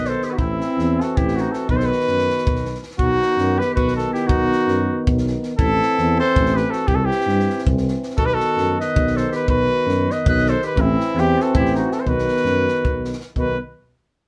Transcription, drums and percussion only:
0.05 snare
0.22 snare
0.38 kick
0.61 snare
0.79 snare
1.01 snare
1.17 kick
1.28 snare
1.37 snare
1.53 snare
1.69 kick
1.80 snare
1.92 snare
2.00 snare
2.07 snare
2.18 snare
2.30 snare
2.38 snare
2.47 kick
2.55 snare
2.65 snare
2.75 snare
2.83 snare
2.91 snare
2.99 kick
3.22 snare
3.38 snare
3.61 snare
3.77 kick
3.88 snare
3.98 snare
4.15 snare
4.29 kick
4.52 snare
4.68 snare
5.07 kick
5.18 snare
5.27 snare
5.43 snare
5.59 kick
5.82 snare
5.98 snare
6.36 kick
6.46 snare
6.57 snare
6.73 snare
6.88 kick
7.11 snare
7.21 snare
7.29 snare
7.39 snare
7.50 snare
7.58 snare
7.67 kick
7.77 snare
7.88 snare
8.03 snare
8.10 snare
8.18 kick
8.40 snare
8.58 snare
8.80 snare
8.96 kick
9.07 snare
9.17 snare
9.32 snare
9.48 kick
9.89 snare
10.10 snare
10.26 kick
10.38 snare
10.46 snare
10.62 snare
10.77 kick
11.00 snare
11.17 snare
11.40 snare
11.55 kick
11.65 snare
11.75 snare
11.92 snare
12.07 kick
12.18 snare
12.28 snare
12.36 snare
12.46 snare
12.68 snare
12.85 kick
13.05 snare
13.13 snare
13.20 snare
13.36 kick

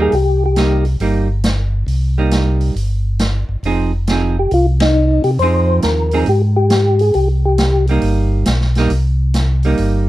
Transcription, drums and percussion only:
0.12 open hi-hat
0.56 snare, closed hi-hat
0.85 open hi-hat
1.00 open hi-hat
1.44 snare, closed hi-hat
1.88 open hi-hat
2.31 snare, closed hi-hat
2.61 open hi-hat
2.76 open hi-hat
3.19 snare, closed hi-hat
3.63 open hi-hat
4.07 snare, closed hi-hat
4.51 open hi-hat
4.80 snare, ride
5.24 open hi-hat
5.39 open hi-hat
5.82 snare, closed hi-hat
6.11 open hi-hat
6.26 open hi-hat
6.70 snare, closed hi-hat
6.99 open hi-hat
7.14 open hi-hat
7.58 snare, closed hi-hat
7.87 open hi-hat
8.02 open hi-hat
8.46 snare, closed hi-hat
8.61 snare
8.75 snare, open hi-hat
8.90 open hi-hat
9.34 snare, closed hi-hat
9.63 open hi-hat
9.77 open hi-hat

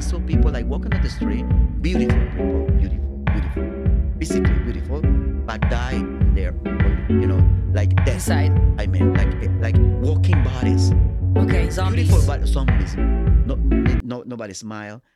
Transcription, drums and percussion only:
0.33 kick
0.92 finger snap, kick
1.51 kick
2.09 finger snap, kick
2.68 kick
3.27 finger snap, kick
3.86 kick
4.45 finger snap, kick
5.04 kick
5.62 finger snap, kick
6.21 kick
6.80 finger snap, kick
7.39 kick
7.98 finger snap, kick
8.56 kick
9.15 finger snap, kick
9.74 kick
10.33 finger snap, kick
10.92 kick
11.51 finger snap, kick
12.09 kick
12.68 finger snap, kick
13.27 kick
13.86 finger snap, kick

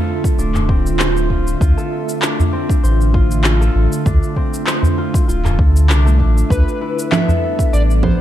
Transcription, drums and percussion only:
0.24 kick, shaker
0.39 shaker
0.55 clap, udu, shaker
0.69 kick
0.86 shaker
0.99 clap, shaker
1.17 shaker
1.30 kick
1.47 shaker
1.61 kick, shaker
1.78 shaker
2.09 shaker
2.22 clap, shaker
2.40 udu, shaker
2.69 kick, shaker
2.84 shaker
3.01 shaker
3.14 kick
3.31 shaker
3.44 clap, shaker
3.62 shaker
3.92 shaker
4.06 kick, shaker
4.23 shaker
4.36 kick
4.54 shaker
4.67 clap, shaker
4.83 udu, shaker
5.14 kick, shaker
5.29 shaker
5.45 clap, udu, shaker
5.59 kick
5.76 shaker
5.90 clap, shaker
6.07 shaker
6.20 kick
6.38 shaker
6.50 kick, shaker
6.68 shaker
6.99 shaker
7.12 clap, low conga, shaker
7.28 udu, shaker
7.59 kick, shaker
7.74 shaker
7.90 shaker
8.03 kick, low conga

